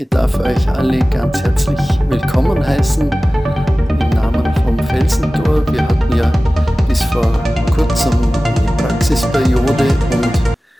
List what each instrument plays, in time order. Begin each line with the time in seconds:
0.12 synth arpeggio sound G4, kick
0.23 analog synth bass G1, synth arpeggio sound A4, closed hi-hat
0.34 analog synth bass G1, synth arpeggio sound D5, closed hi-hat
0.45 analog synth bass G1, synth arpeggio sound G5
0.56 synth arpeggio sound G4, kick
0.68 analog synth bass G1, synth arpeggio sound A4
0.79 analog synth bass G1, synth arpeggio sound D5, closed hi-hat
0.90 analog synth bass G1, synth arpeggio sound G5, closed hi-hat
1.01 synth arpeggio sound G4, kick
1.12 analog synth bass G1, synth arpeggio sound A4, closed hi-hat
1.23 analog synth bass G1, synth arpeggio sound D5, closed hi-hat
1.34 analog synth bass G2, synth arpeggio sound G5, closed hi-hat
1.45 synth arpeggio sound G4, kick, closed hi-hat
1.56 analog synth bass G1, synth arpeggio sound A4, closed hi-hat
1.67 analog synth bass G1, synth arpeggio sound D5, closed hi-hat
1.79 analog synth bass G1, synth arpeggio sound G5, closed hi-hat
1.90 synth arpeggio sound G4, kick
2.01 analog synth bass G1, synth arpeggio sound A4, closed hi-hat
2.12 analog synth bass G1, synth arpeggio sound D5, closed hi-hat
2.23 analog synth bass G1, synth arpeggio sound G5, closed hi-hat
2.34 synth arpeggio sound G4, kick, closed hi-hat
2.45 analog synth bass G1, synth arpeggio sound A4, closed hi-hat
2.56 analog synth bass G1, synth arpeggio sound D5, closed hi-hat
2.67 analog synth bass G1, synth arpeggio sound G5, closed hi-hat
2.79 synth arpeggio sound G4, kick, closed hi-hat
2.90 analog synth bass G1, synth arpeggio sound A4, closed hi-hat
3.01 analog synth bass G1, synth arpeggio sound D5, closed hi-hat
3.12 analog synth bass G2, synth arpeggio sound G5, closed hi-hat
3.23 synth arpeggio sound G4, kick, closed hi-hat
3.34 analog synth bass G1, synth arpeggio sound A4, closed hi-hat
3.45 analog synth bass G1, synth arpeggio sound D5, closed hi-hat
3.56 analog synth bass G1, synth arpeggio sound G5, closed hi-hat
3.67 synth arpeggio sound G4, kick, closed hi-hat
3.79 analog synth bass D#2, synth arpeggio sound A#4, closed hi-hat
3.90 analog synth bass D#2, synth arpeggio sound D#5, closed hi-hat
4.01 analog synth bass D#2, synth arpeggio sound G5, closed hi-hat
4.12 synth arpeggio sound G4, kick, closed hi-hat
4.23 analog synth bass D#2, synth arpeggio sound A#4, closed hi-hat
4.34 analog synth bass D#2, synth arpeggio sound D#5, closed hi-hat
4.45 analog synth bass D#2, synth arpeggio sound G5, closed hi-hat
4.56 synth arpeggio sound G4, kick, closed hi-hat
4.67 analog synth bass D#2, synth arpeggio sound A#4, closed hi-hat
4.78 analog synth bass D#2, synth arpeggio sound D#5, closed hi-hat
4.90 analog synth bass D#1, synth arpeggio sound G5, closed hi-hat
5.01 synth arpeggio sound G4, kick, closed hi-hat
5.12 analog synth bass D#2, synth arpeggio sound A#4, closed hi-hat
5.23 analog synth bass D#2, synth arpeggio sound D#5, closed hi-hat
5.34 analog synth bass D#2, synth arpeggio sound G5, closed hi-hat
5.45 synth arpeggio sound G4, kick, closed hi-hat
5.56 analog synth bass D#2, synth arpeggio sound A#4, closed hi-hat
5.67 analog synth bass D#2, synth arpeggio sound D#5, closed hi-hat
5.78 analog synth bass D#2, synth arpeggio sound G5, closed hi-hat
5.90 synth arpeggio sound G4, kick, closed hi-hat
6.01 analog synth bass D#2, synth arpeggio sound A#4, closed hi-hat
6.12 analog synth bass D#2, synth arpeggio sound D#5, closed hi-hat
6.23 analog synth bass D#2, synth arpeggio sound G5, closed hi-hat
6.34 synth arpeggio sound G4, kick, closed hi-hat
6.45 analog synth bass D#2, synth arpeggio sound A#4, closed hi-hat
6.56 analog synth bass D#2, synth arpeggio sound D#5, closed hi-hat
6.67 analog synth bass D#1, synth arpeggio sound A#4, closed hi-hat
6.79 synth arpeggio sound G4, kick, closed hi-hat
6.90 analog synth bass D#2, synth arpeggio sound D#5, closed hi-hat
7.01 analog synth bass A#1, synth arpeggio sound G5, closed hi-hat
7.12 analog synth bass A#1, synth arpeggio sound D#6, closed hi-hat
7.23 analog synth pad D3 F3 A#3 F4, synth arpeggio sound F4, kick, closed hi-hat
7.34 analog synth bass A#1, synth arpeggio sound A#4, closed hi-hat
7.45 analog synth bass A#1, synth arpeggio sound D5, closed hi-hat
7.56 analog synth bass A#1, analog synth pad D3 F3 A#3 F4, synth arpeggio sound F5, closed hi-hat
7.67 analog synth pad D3 F3 A#3 F4, synth arpeggio sound F4, kick, closed hi-hat
7.79 analog synth bass A#1, synth arpeggio sound A#4, closed hi-hat
7.90 analog synth bass A#1, analog synth pad D3 F3 A#3 F4, synth arpeggio sound D5, closed hi-hat
8.01 analog synth bass A#1, synth arpeggio sound F5, closed hi-hat
8.12 analog synth pad D3 F3 A#3 F4, synth arpeggio sound F4, kick, closed hi-hat
8.23 analog synth bass A#1, synth arpeggio sound A#4, closed hi-hat
8.34 analog synth bass A#1, synth arpeggio sound D5, closed hi-hat
8.45 analog synth bass A#2, analog synth pad D3 F3 A#3 F4, synth arpeggio sound F5, closed hi-hat
8.56 analog synth pad D3 F3 A#3 F4, synth arpeggio sound F4, kick, closed hi-hat
8.67 analog synth bass A#1, analog synth pad D3 F3 A#3 F4, synth arpeggio sound A#4, closed hi-hat
8.78 analog synth bass A#1, synth arpeggio sound D5, closed hi-hat
8.90 analog synth bass A#1, synth arpeggio sound F5, closed hi-hat
9.01 analog synth pad D3 F3 A#3 F4, synth arpeggio sound F4, kick, closed hi-hat
9.12 analog synth bass A#1, synth arpeggio sound A#4, closed hi-hat
9.23 analog synth bass A#1, synth arpeggio sound D5, closed hi-hat
9.34 analog synth bass A#1, analog synth pad D3 F3 A#3 F4, synth arpeggio sound F5, closed hi-hat
9.45 analog synth pad D3 F3 A#3 F4, synth arpeggio sound F4, kick, closed hi-hat
9.56 analog synth bass A#1, synth arpeggio sound A#4, closed hi-hat
9.67 analog synth bass A#1, analog synth pad D3 F3 A#3 F4, synth arpeggio sound D5, closed hi-hat
9.79 analog synth bass A#1, synth arpeggio sound F5, closed hi-hat
9.89 analog synth pad D3 F3 A#3 F4, synth arpeggio sound F4, kick, closed hi-hat
10.01 analog synth bass A#1, synth arpeggio sound A#4, closed hi-hat
10.12 analog synth bass A#1, synth arpeggio sound D5, closed hi-hat
10.23 analog synth bass A#2, analog synth pad D3 F3 A#3 F4, synth arpeggio sound F5, closed hi-hat
10.34 analog synth pad D3 F3 A#3 F4, synth arpeggio sound F4, kick, closed hi-hat
10.45 analog synth bass A#1, analog synth pad D3 F3 A#3 F4, synth arpeggio sound A#4, closed hi-hat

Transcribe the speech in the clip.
Ich darf euch alle ganz herzlich willkommen heißen im Namen vom Felsentor. Wir hatten ja bis vor kurzem eine Praxisperiode und